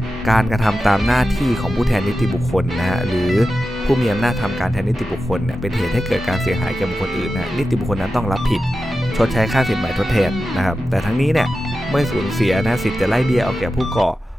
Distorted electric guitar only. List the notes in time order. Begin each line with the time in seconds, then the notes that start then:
0.02 E2 B2 E3
0.22 E2 B2
0.42 E2 B2
0.61 A2 E3 A3
0.80 A2 E3 A3
0.98 C3 G3 C4
1.17 C3 G3
1.35 E2 B2 E3
1.55 E2 B2
1.73 E2 B2
1.92 E2 B2 E3
2.11 E2 B2
2.30 E2 B2
2.49 E2 B2
2.68 E2 B2 E3
2.87 E2 B2
3.05 E2 B2 E3
3.25 E2 B2
3.43 E2 B2
3.62 B2 F#3 B3
3.80 B2 F#3 B3
4.00 C3 G3 C4
4.19 C3 G3
4.38 E2 B2 E3
4.57 E2 B2
4.77 E2 B2
4.94 E2 B2 E3
5.13 E2 B2
5.33 E2 B2
5.50 E2 B2
5.69 E2 B2 E3
5.89 E2 B2
6.08 E2 B2 E3
6.28 E2 B2
6.46 E2 B2
6.65 A2 E3 A3
6.84 A2 E3 A3
7.02 C3 G3 C4
7.22 C3 G3
7.40 E2 B2 E3
7.59 E2 B2
7.78 E2 B2
7.96 E2 B2 E3
8.17 E2 B2
8.35 E2 B2
8.54 E2 B2
8.72 E2 B2 E3
8.91 E2 B2
9.10 E2 B2 E3
9.28 E2 B2
9.46 E2 B2
9.65 B2 F#3 B3
9.84 B2 F#3 B3
10.03 C3 G3 C4
10.22 C3 G3
10.40 E2 B2 E3
10.59 E2 B2
10.78 E2 B2
10.97 E2 B2 E3
11.16 E2 B2
11.35 E2 B2
11.53 E2 B2
11.72 E2 B2 E3
11.91 E2 B2
12.09 E2 B2 E3
12.29 E2 B2
12.48 E2 B2
12.66 A2 E3 A3
12.87 A2 E3 A3
13.04 C3 G3 C4
13.23 C3 G3
13.41 E2 B2 E3
13.59 E2 B2
13.77 E2 B2
13.96 E2 B2 E3